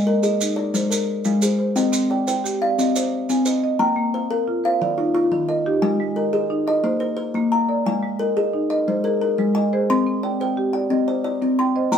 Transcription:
0.00 0.24 G#3 medium
0.00 0.24 D#5 medium
0.07 0.58 A#4 medium
0.07 0.22 D#5 medium
0.23 0.57 G#4 medium
0.23 0.75 D#5 medium
0.23 maracas medium
0.41 0.75 D#4 medium
0.41 maracas medium
0.56 1.09 A#4 medium
0.56 1.08 D5 medium
0.74 1.08 G#3 medium
0.74 1.09 C5 medium
0.74 maracas medium
0.91 1.42 A#4 medium
0.91 maracas medium
1.25 1.59 G#3 medium
1.25 1.76 F5 medium
1.25 maracas medium
1.42 1.93 G#4 medium
1.42 1.57 C5 medium
1.42 maracas medium
1.59 1.93 C5 medium
1.76 2.10 C4 medium
1.76 2.10 D#5 medium
1.76 2.27 G5 medium
1.76 maracas medium
1.92 2.27 C4 medium
1.92 maracas medium
2.10 2.61 D5 medium
2.10 2.26 G5 medium
2.27 2.61 C5 medium
2.27 2.78 G5 medium
2.27 maracas medium
2.44 2.78 G4 medium
2.44 maracas medium
2.62 3.13 D5 medium
2.62 3.12 F5 medium
2.79 3.12 C4 medium
2.79 3.13 D#5 medium
2.79 maracas medium
2.96 3.46 C5 medium
2.96 3.47 D5 medium
2.96 maracas medium
3.29 3.63 C4 medium
3.29 3.80 G#5 medium
3.29 maracas soft
3.46 3.97 C5 medium
3.46 3.62 D#5 medium
3.46 maracas medium
3.64 3.97 D#5 medium
3.79 4.13 A#3 medium
3.79 4.14 G5 medium
3.79 4.30 A#5 medium
3.96 4.30 A#3 medium
4.14 4.65 C5 medium
4.14 4.30 F5 medium
4.31 4.64 A#4 medium
4.31 4.82 F5 medium
4.48 4.81 F4 medium
4.64 5.15 C5 medium
4.64 4.99 F5 medium
4.81 5.15 D#3 medium
4.81 4.98 D5 medium
4.98 5.49 D#4 medium
4.98 5.13 F4 medium
5.15 5.66 F4 medium
5.32 5.66 D#3 medium
5.49 5.82 A#4 medium
5.49 6.00 D#5 medium
5.66 6.17 D#4 medium
5.66 6.00 G4 medium
5.82 6.16 G#3 medium
5.82 6.17 A#4 medium
5.82 6.33 G#5 medium
6.00 6.34 G#3 medium
6.16 6.67 A#4 medium
6.16 6.32 D#5 medium
6.33 6.67 G#4 medium
6.33 6.84 D#5 medium
6.50 6.84 D#4 medium
6.67 6.99 A#4 medium
6.67 7.01 D#5 medium
6.84 7.18 A#3 medium
6.84 7.01 C5 medium
7.00 7.52 A#4 medium
7.00 7.15 C5 medium
7.17 7.68 C5 medium
7.34 7.69 A#3 medium
7.52 7.84 F5 medium
7.52 8.03 A#5 medium
7.68 8.20 A#4 medium
7.68 8.03 D5 medium
7.86 8.20 G#3 medium
7.86 8.20 F5 medium
7.86 8.37 G#5 medium
8.03 8.37 G#3 medium
8.19 8.70 A#4 medium
8.19 8.35 D#5 medium
8.37 8.71 G#4 medium
8.37 8.87 D#5 medium
8.53 8.87 D#4 medium
8.70 9.22 A#4 medium
8.70 9.21 D#5 medium
8.88 9.22 G#3 medium
8.88 9.22 C5 medium
9.04 9.55 G#4 medium
9.04 9.20 A#4 medium
9.21 9.72 A#4 medium
9.38 9.72 G#3 medium
9.38 9.73 G#3 medium
9.55 10.07 D#5 medium
9.55 10.06 G#5 medium
9.73 10.24 G#4 medium
9.73 10.07 C5 loud
9.90 10.24 C4 medium
9.90 10.40 C6 medium
10.07 10.40 C4 medium
10.23 10.74 D5 medium
10.23 10.39 G5 medium
10.41 10.74 C5 medium
10.41 10.91 G5 medium
10.57 10.91 G4 medium
10.73 11.25 D5 medium
10.73 11.24 G5 medium
10.90 11.25 C4 medium
10.90 11.25 D#5 medium
11.08 11.59 C5 medium
11.08 11.23 D5 medium
11.24 11.75 D5 medium
11.42 11.76 C4 medium
11.59 11.92 G5 medium
11.59 11.97 C6 medium
11.76 11.97 C5 medium
11.76 11.97 D#5 medium
11.92 11.97 A#3 medium
11.92 11.97 G5 medium
11.92 11.97 A#5 medium
11.92 maracas medium

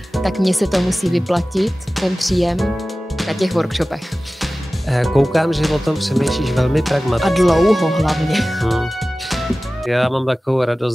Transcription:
0.00 0.10 E4 medium
0.00 0.11 F#4 medium
0.00 0.11 C#5 medium
0.00 closed hi-hat soft
0.14 0.31 B1 loud
0.14 2.55 A3 medium
0.14 2.55 D#4 medium
0.14 2.55 F#4 medium
0.14 2.56 B4 medium
0.14 kick loud
0.14 closed hi-hat medium
0.14 cowbell medium
0.35 closed hi-hat soft
0.45 closed hi-hat medium
0.45 cowbell medium
0.65 0.73 C#2 medium
0.65 closed hi-hat soft
0.74 0.92 B1 medium
0.74 snare loud
0.74 clap medium
0.74 closed hi-hat medium
0.74 cowbell medium
0.96 closed hi-hat soft
1.06 1.22 B2 loud
1.06 closed hi-hat medium
1.06 cowbell medium
1.26 closed hi-hat medium
1.36 kick loud
1.36 closed hi-hat medium
1.36 cowbell medium
1.57 snare medium
1.57 closed hi-hat medium
1.67 kick loud
1.67 closed hi-hat medium
1.87 kick loud
1.87 closed hi-hat medium
1.97 snare loud
1.97 clap loud
1.97 closed hi-hat medium
1.97 cowbell medium
2.18 closed hi-hat soft
2.28 2.45 B1 medium
2.28 open hi-hat medium
2.48 2.57 A#1 medium
2.48 closed hi-hat soft
2.58 2.75 A1 medium
2.58 4.99 A3 medium
2.58 5.00 E4 medium
2.58 5.00 G#4 medium
2.58 5.01 C#5 medium
2.58 kick loud
2.58 closed hi-hat medium
2.58 cowbell medium
2.79 closed hi-hat soft
2.89 closed hi-hat medium
2.89 cowbell medium
3.10 3.18 C#2 medium
3.10 closed hi-hat medium
3.19 3.37 G#2 medium
3.19 snare loud
3.19 clap medium
3.19 closed hi-hat medium
3.19 cowbell medium
3.41 closed hi-hat soft
3.51 3.67 A2 medium
3.51 closed hi-hat medium
3.51 cowbell medium
3.71 kick medium
3.71 closed hi-hat medium
3.81 closed hi-hat medium
3.81 cowbell medium
4.02 snare medium
4.02 closed hi-hat soft
4.12 kick loud
4.12 closed hi-hat medium
4.32 closed hi-hat medium
4.42 4.68 C#2 loud
4.42 snare loud
4.42 clap loud
4.42 closed hi-hat medium
4.42 cowbell medium
4.63 closed hi-hat soft
4.73 4.90 A1 medium
4.73 kick loud
4.73 open hi-hat medium
4.94 closed hi-hat soft
5.03 5.20 G1 loud
5.03 6.23 G3 medium
5.03 6.24 D4 medium
5.03 6.24 F#4 medium
5.03 6.25 B4 medium
5.03 kick loud
5.03 closed hi-hat medium
5.03 cowbell medium
5.25 closed hi-hat soft
5.35 closed hi-hat medium
5.35 cowbell medium
5.55 5.63 A1 loud
5.55 closed hi-hat medium
5.64 5.82 G1 medium
5.64 snare loud
5.64 clap medium
5.64 closed hi-hat medium
5.64 cowbell medium
5.86 closed hi-hat soft
5.95 6.12 G2 medium
5.95 open hi-hat medium
5.95 cowbell medium
6.16 closed hi-hat medium
6.25 6.76 B1 loud
6.25 7.46 A3 medium
6.25 7.46 D#4 medium
6.25 7.47 F#4 medium
6.25 7.47 B4 medium
6.25 kick medium
6.25 closed hi-hat medium
6.25 cowbell medium
6.47 snare medium
6.47 closed hi-hat medium
6.57 6.86 A5 medium
6.57 kick loud
6.57 closed hi-hat medium
6.77 kick medium
6.77 closed hi-hat medium
6.87 7.16 F#5 medium
6.87 snare loud
6.87 clap medium
6.87 closed hi-hat medium
6.87 cowbell medium
7.08 kick medium
7.08 closed hi-hat soft
7.17 7.35 B1 medium
7.17 8.02 C#5 loud
7.17 7.47 D#5 medium
7.17 open hi-hat medium
7.38 7.47 G1 medium
7.38 closed hi-hat soft
7.48 7.65 F#1 medium
7.48 9.86 A3 medium
7.48 9.86 E4 medium
7.48 9.86 F#4 medium
7.48 9.86 C#5 medium
7.48 kick loud
7.48 closed hi-hat medium
7.48 crash medium
7.48 cowbell medium
7.69 closed hi-hat soft
7.79 closed hi-hat medium
7.99 8.08 A1 medium
7.99 8.72 F#5 loud
7.99 kick loud
7.99 closed hi-hat medium
8.09 8.27 C#2 medium
8.09 snare loud
8.09 clap medium
8.09 closed hi-hat medium
8.09 cowbell medium
8.30 closed hi-hat soft
8.40 8.57 F#2 loud
8.40 open hi-hat medium
8.40 cowbell medium
8.60 kick medium
8.60 closed hi-hat medium
8.71 9.29 F#5 loud
8.71 kick loud
8.71 closed hi-hat medium
8.71 cowbell medium
8.91 closed hi-hat medium
9.01 kick loud
9.01 closed hi-hat medium
9.22 closed hi-hat medium
9.31 9.57 B1 loud
9.31 9.47 E5 medium
9.31 snare loud
9.31 clap loud
9.31 closed hi-hat medium
9.31 cowbell medium
9.53 closed hi-hat soft
9.62 9.80 A1 medium
9.62 9.86 D#5 loud
9.62 closed hi-hat medium

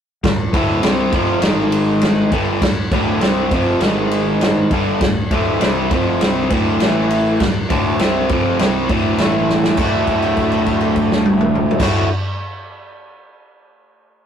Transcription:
0.23 0.51 D1 medium
0.23 0.47 D2 medium
0.23 0.48 A2 medium
0.23 kick loud
0.23 snare loud
0.23 ride loud
0.53 0.81 D1 medium
0.53 0.82 D2 medium
0.53 0.83 A2 loud
0.53 0.83 D3 loud
0.53 kick loud
0.53 ride medium
0.82 1.11 C2 medium
0.82 1.12 C3 medium
0.82 1.12 G3 medium
0.82 1.13 C4 loud
0.82 snare loud
0.82 ride loud
1.12 1.41 F1 medium
1.12 1.42 F2 medium
1.12 1.42 C3 medium
1.12 1.43 F3 loud
1.12 kick loud
1.12 ride medium
1.42 2.29 G#1 medium
1.42 2.31 G#2 medium
1.42 2.31 D#3 medium
1.42 2.32 G#3 loud
1.42 snare loud
1.42 ride loud
1.72 ride medium
2.01 snare loud
2.01 ride loud
2.32 2.60 G1 medium
2.32 2.61 G2 loud
2.32 2.62 D3 loud
2.32 2.62 G3 medium
2.32 kick loud
2.32 ride medium
2.62 2.90 D1 medium
2.62 2.86 D2 medium
2.62 2.87 A2 medium
2.62 kick loud
2.62 snare loud
2.62 ride loud
2.91 3.20 D1 loud
2.91 3.21 D2 medium
2.91 3.22 A2 loud
2.91 3.22 D3 loud
2.91 kick loud
2.91 ride medium
3.21 3.50 C2 medium
3.21 3.51 C3 loud
3.21 3.51 G3 medium
3.21 3.52 C4 loud
3.21 snare loud
3.21 ride medium
3.51 3.79 F1 medium
3.51 3.83 F2 medium
3.51 3.84 C3 medium
3.51 3.84 F3 loud
3.51 kick loud
3.51 ride medium
3.81 4.67 G#1 loud
3.81 4.71 G#2 loud
3.81 4.72 D#3 medium
3.81 4.72 G#3 loud
3.81 snare loud
3.81 ride medium
4.11 ride medium
4.41 snare loud
4.41 ride medium
4.71 4.99 G1 loud
4.71 5.00 G2 medium
4.71 5.01 D3 medium
4.71 5.01 G3 loud
4.71 kick loud
4.71 ride medium
5.01 5.29 D1 medium
5.01 5.26 D2 medium
5.01 5.26 A2 medium
5.01 kick loud
5.01 snare loud
5.01 ride loud
5.31 5.59 D1 loud
5.31 5.60 D2 loud
5.31 5.61 A2 medium
5.31 5.61 D3 loud
5.31 kick loud
5.31 ride medium
5.61 5.89 C2 medium
5.61 5.90 C3 medium
5.61 5.90 G3 loud
5.61 5.91 C4 loud
5.61 snare loud
5.61 ride loud
5.91 6.19 F1 medium
5.91 6.20 F2 medium
5.91 6.20 C3 loud
5.91 6.22 F3 loud
5.91 kick loud
5.91 ride medium
6.21 6.49 C2 medium
6.21 6.50 C3 medium
6.21 6.51 G3 loud
6.21 6.51 C4 loud
6.21 snare loud
6.21 ride loud
6.50 6.79 D1 loud
6.50 6.80 D2 medium
6.50 6.80 A2 loud
6.50 6.81 D3 loud
6.50 kick loud
6.50 ride medium
6.80 7.37 A1 medium
6.80 7.40 A2 medium
6.80 7.41 E3 loud
6.80 7.41 A3 loud
6.80 snare loud
6.80 ride loud
7.11 ride medium
7.40 7.68 D1 medium
7.40 7.65 D2 medium
7.40 7.65 A2 medium
7.40 kick loud
7.40 snare loud
7.40 ride loud
7.69 7.98 D1 medium
7.69 7.99 D2 medium
7.69 7.99 A2 loud
7.69 8.00 D3 loud
7.69 kick loud
7.69 ride medium
7.99 8.28 C2 medium
7.99 8.29 C3 loud
7.99 8.29 G3 medium
7.99 8.30 C4 loud
7.99 snare loud
7.99 ride loud
8.29 8.58 F1 medium
8.29 8.59 F2 medium
8.29 8.58 C3 loud
8.29 8.60 F3 loud
8.29 kick loud
8.29 ride medium
8.59 8.87 C2 loud
8.59 8.88 C3 medium
8.59 8.89 G3 medium
8.59 8.90 C4 medium
8.59 snare loud
8.59 ride loud
8.89 9.17 D1 medium
8.89 9.18 D2 loud
8.89 9.18 A2 loud
8.89 9.19 D3 loud
8.89 kick loud
8.89 ride medium
9.18 9.74 A1 medium
9.18 9.78 A2 loud
9.18 9.78 E3 loud
9.18 9.79 A3 loud
9.18 snare loud
9.18 ride medium
9.49 snare medium
9.64 snare loud
9.77 11.69 D1 loud
9.77 11.78 D2 medium
9.77 11.79 A2 loud
9.77 11.80 D3 loud
9.77 11.81 A3 loud
9.77 kick loud
9.77 crash medium
9.82 11.82 F#4 loud
10.07 kick medium
10.07 crash soft
10.22 crash soft
10.37 kick medium
10.37 crash soft
10.52 crash soft
10.66 kick medium
10.66 crash medium
10.81 crash medium
10.96 kick medium
10.96 crash medium
11.12 snare medium
11.26 high tom loud
11.41 mid tom loud
11.55 mid tom medium
11.71 floor tom loud
11.78 12.04 D1 medium
11.78 12.06 D2 medium
11.78 12.06 A2 loud
11.78 12.07 D3 loud
11.78 12.07 A3 loud
11.78 kick loud
11.78 snare loud
11.78 crash loud
11.83 12.08 F#4 loud

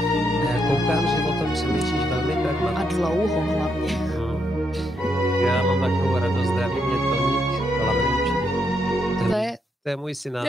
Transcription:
0.00 1.43 A#1 medium
0.00 0.14 F3 medium
0.00 0.14 D4 medium
0.00 1.46 D4 medium
0.00 0.59 A#4 loud
0.00 0.58 A#5 loud
0.13 0.36 G#3 medium
0.13 0.58 D#4 medium
0.35 0.58 F3 medium
0.57 0.79 D3 medium
0.57 1.46 F4 medium
0.57 1.46 G#4 medium
0.57 1.46 G#5 loud
0.79 1.02 F3 medium
1.02 1.24 G#3 medium
1.24 1.46 F3 medium
1.46 4.94 D#2 medium
1.46 1.67 D#3 medium
1.46 4.94 D#4 medium
1.46 3.20 F#4 medium
1.46 2.35 F#4 medium
1.46 2.34 F#5 medium
1.68 1.91 F#3 medium
1.91 2.13 D#3 medium
2.13 2.35 F#3 medium
2.35 2.58 D#3 medium
2.35 2.79 F4 medium
2.35 2.80 F5 medium
2.58 2.80 F#3 medium
2.79 3.02 D#3 medium
2.79 4.54 D#4 medium
2.79 4.54 D#5 medium
3.03 3.24 F#3 medium
3.24 3.44 D#3 medium
3.24 3.66 G#4 medium
3.45 3.67 F#3 medium
3.67 3.89 D#3 medium
3.67 4.10 F#4 medium
3.88 4.10 F#3 medium
4.10 4.32 D#3 medium
4.10 4.99 A#4 medium
4.32 4.54 F#3 medium
4.53 4.76 D#3 medium
4.76 4.98 F#3 medium
4.98 6.70 F#2 medium
4.98 5.19 C#3 medium
4.98 7.55 C#4 medium
4.98 5.42 F#4 medium
4.98 5.83 B4 loud
4.98 5.83 B5 loud
5.20 5.42 F#3 medium
5.42 5.65 C#3 medium
5.42 5.87 G#4 medium
5.65 5.87 F#3 medium
5.86 6.09 C#3 medium
5.86 6.31 A#4 medium
5.86 6.73 A#4 medium
5.86 6.73 A#5 medium
6.09 6.30 F#3 medium
6.30 6.52 C#3 medium
6.30 6.74 F#4 medium
6.53 6.74 F#3 medium
6.74 8.42 C#2 medium
6.74 6.94 C#3 medium
6.74 7.16 G#4 medium
6.74 7.59 C#5 loud
6.74 7.59 C#6 loud
6.95 7.16 F3 medium
7.16 7.37 C#3 medium
7.16 7.58 F4 medium
7.38 7.59 F3 medium
7.58 7.80 C#3 medium
7.58 8.45 B3 medium
7.58 8.01 A#4 medium
7.58 8.44 B4 loud
7.58 8.45 B5 loud
7.81 8.02 F3 medium
8.02 8.24 C#3 medium
8.02 8.45 G#4 medium
8.25 8.46 F3 medium
8.45 9.33 F#1 medium
8.45 8.65 C#3 medium
8.45 9.33 A#3 medium
8.45 9.33 F#4 medium
8.45 9.33 A#4 medium
8.45 9.31 A#5 loud
8.68 8.90 F#3 medium
8.89 9.11 C#3 medium
9.11 9.33 F#3 medium

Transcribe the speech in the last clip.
Eh, koukám, že o tom přemýšlíš velmi pragmaticky. A dlouho hlavně. Hmm. Já mám takovou radost. Zdraví mě Toník Lavrenčík. To je, to je, to je můj synátor.